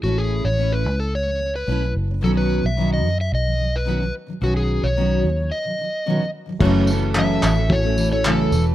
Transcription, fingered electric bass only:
X:1
M:4/4
L:1/16
Q:1/4=110
K:Bmix
V:1 name="Fingered electric bass" clef=bass
A,,,3 A,,,3 C,,6 B,,,2 F,,,2 | B,,,3 B,,,3 F,,2 B,,,6 z2 | B,,,3 B,,,3 D,,2 z8 | F,,,6 A,,,8 E,,,2 |]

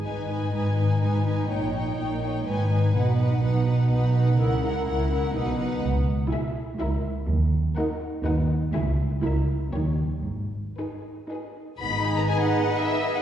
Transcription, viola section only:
X:1
M:3/4
L:1/8
Q:1/4=124
K:G#m
V:1 name="Viola section"
D D D D D D | D D D D D D | D D D D D D | E E E E D D |
z2 E2 E2 | z2 D2 D2 | E2 E2 D2 | z2 D2 D2 |
[DG]6 |]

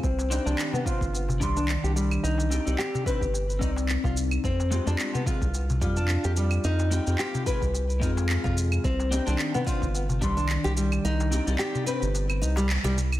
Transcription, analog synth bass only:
X:1
M:4/4
L:1/16
Q:"Swing 16ths" 1/4=109
K:Cm
V:1 name="Analog synth bass" clef=bass
C,,3 C,, z3 G,,,3 C,,3 C,,3 | C,,3 C,, z3 G,,,3 C,,3 C,,3 | F,,3 F,, z3 C,,3 F,,3 F,,3 | F,,3 F,, z3 C,,3 F,,3 F,,3 |
C,,3 C,, z3 G,,,3 C,,3 C,,3 | C,,3 C,, z3 G,,,3 C,,3 C,,3 |]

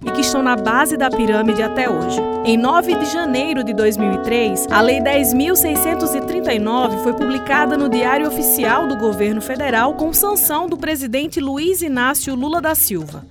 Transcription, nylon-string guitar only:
X:1
M:4/4
L:1/16
Q:"Swing 16ths" 1/4=84
K:Bmix
V:1 name="Nylon-string guitar"
F6 A2 G2 F2 A2 z2 | G6 F4 E3 z3 | F6 A2 G2 F2 A2 z2 | G6 F4 E3 z3 |]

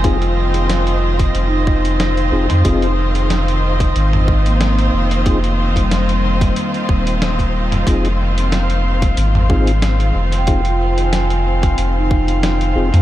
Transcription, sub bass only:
X:1
M:4/4
L:1/16
Q:"Swing 16ths" 1/4=92
K:Fm
V:1 name="Sub bass" clef=bass
F,,,8 F,,,6 F,,, F,, | F,,,8 A,,,6 F,,,2- | F,,,8 z2 E,,,6 | F,,,8 A,,,6 F,,,2- |
F,,,8 F,,,6 F,,, F,, |]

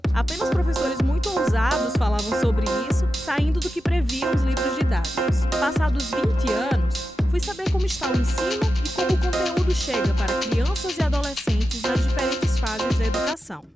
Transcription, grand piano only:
X:1
M:4/4
L:1/16
Q:"Swing 16ths" 1/4=126
K:Cm
V:1 name="Grand piano"
z3 [CFc] z2 [CFc] z4 [CFc] z2 [CFe] z | z3 [CFc] z2 [CFc] z8 z | z3 [CFc] z2 [CFc] z4 [CFc] z2 [CFe] z | z3 [CFc] z2 [CFc] z8 z |
z3 [CFc] z2 [CFc] z4 [CFc] z2 [CFe] z | z3 [CFc] z2 [CFc] z8 z | z3 [CFc] z2 [CFc] z4 [CFc] z2 [CFe] z |]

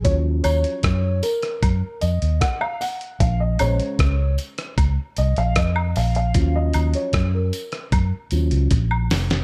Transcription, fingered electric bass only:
X:1
M:4/4
L:1/16
Q:1/4=76
K:Ebdor
V:1 name="Fingered electric bass" clef=bass
E,,2 E,, z G,,2 z2 G,, z F,, E,, z4 | B,,,2 B,,, z D,,2 z2 D,, z C,, B,,, F,,2 B,,,2 | E,,2 E,, z G,,2 z2 G,, z E,, D,, B,,,2 F,,,2 |]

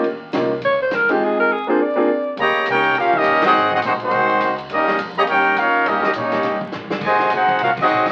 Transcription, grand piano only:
X:1
M:4/4
L:1/8
Q:"Swing" 1/4=207
K:Bbdor
V:1 name="Grand piano"
z2 [B,DEFG] z4 [A,CEFA]- | [A,CEFA]2 z [B,C=DFA] z [B,CDFA] z2 | [K:Eb] z8 | z8 |
z8 | z8 | z8 |]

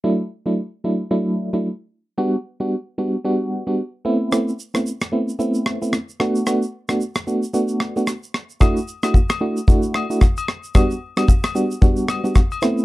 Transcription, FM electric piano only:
X:1
M:4/4
L:1/16
Q:"Swing 16ths" 1/4=112
K:Dmix
V:1 name="FM electric piano"
[F,A,DE] z2 [F,A,DE] z2 [F,A,DE] z [F,A,DE]3 [F,A,DE] z4 | [G,B,DF] z2 [G,B,DF] z2 [G,B,DF] z [G,B,DF]3 [G,B,DF] z2 [A,B,CE]2 | [A,B,CE] z2 [A,B,CE] z2 [A,B,CE] z [A,B,CE]3 [A,B,CE] z2 [A,B,DF]2 | [A,B,DF] z2 [A,B,DF] z2 [A,B,DF] z [A,B,DF]3 [A,B,DF] z4 |
[A,DEF] z2 [A,DEF] z2 [A,DEF] z [A,DEF]3 [A,DEF] z4 | [G,B,DF] z2 [G,B,DF] z2 [G,B,DF] z [G,B,DF]3 [G,B,DF] z2 [A,B,CE]2 |]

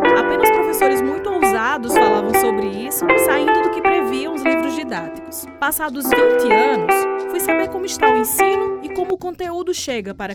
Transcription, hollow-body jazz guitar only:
X:1
M:4/4
L:1/16
Q:"Swing 16ths" 1/4=79
K:C
V:1 name="Hollow-body jazz guitar"
B2 A2 G3 G z2 A z G2 z2 | c2 A2 G3 E2 z6 z | B2 A2 G3 E z2 A z G2 z2 |]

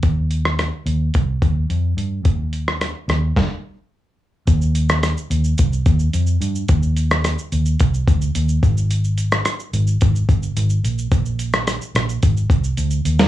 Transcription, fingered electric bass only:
X:1
M:4/4
L:1/16
Q:1/4=108
K:Eb
V:1 name="Fingered electric bass" clef=bass
E,,4- E,, z E,,2 C,,2 E,,2 F,,2 G,,2 | E,,4- E,, z E,,2 z8 | E,,4- E,, z E,,2 C,,2 E,,2 F,,2 G,,2 | E,,4- E,, z E,,2 C,,2 D,,2 E,,2 A,,,2- |
A,,,4- A,,, z A,,,2 A,,,2 G,,,2 A,,,2 B,,,2 | B,,,4- B,,, z B,,,2 A,,,2 C,,2 D,,2 E,,2 |]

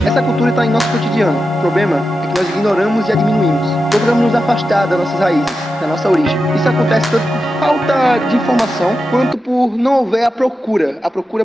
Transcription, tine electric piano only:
X:1
M:4/4
L:1/8
Q:"Swing 16ths" 1/4=77
K:Ebm
V:1 name="Tine electric piano"
[E,DGf]8 | [E,DGf]8 | [E,DFGd]8 |]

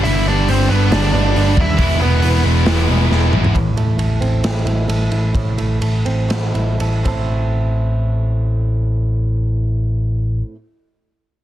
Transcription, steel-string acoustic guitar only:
X:1
M:4/4
L:1/8
Q:1/4=129
K:Am
V:1 name="Steel-string acoustic guitar"
z8 | z8 | A,, A, A, C A, E A E | A,, A, A, C A, E A [A,,A,CEA]- |
[A,,A,CEA]8- | [A,,A,CEA]8 |]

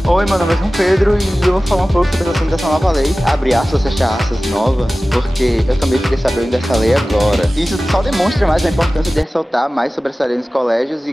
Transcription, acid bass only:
X:1
M:4/4
L:1/16
Q:"Swing 16ths" 1/4=130
K:Em
V:1 name="Acid bass" clef=bass
E,, z E,, E,, z D,, E,,, E,, z E,, E,, z D,, E,,, E,, z | E,, E,, z D,, E,,, E,, z E,, E,, z D,, E,,, E,, z E,, E,, | z D,, E,,, E,, z E,, E,, z D,, E,,, E,, z E,, E,, z D,, | E,,, E,, z E,, E,, z D,, E,,, E,,2 B,, E, A,, E,, A,, E,, |
E,, z E,, E,, z D,, E,,, E,, z E,, E,, z D,, E,,, E,, z |]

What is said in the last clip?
Oi, meu nome é João Pedro e eu vou falar um pouco sobre esse assunto dessa nova lei. Abre aspas, fechar aspas novas, porque eu também fiquei sabendo dessa lei agora. Isso só demonstra mais a importância de ressaltar mais sobre essa lei nos colégios e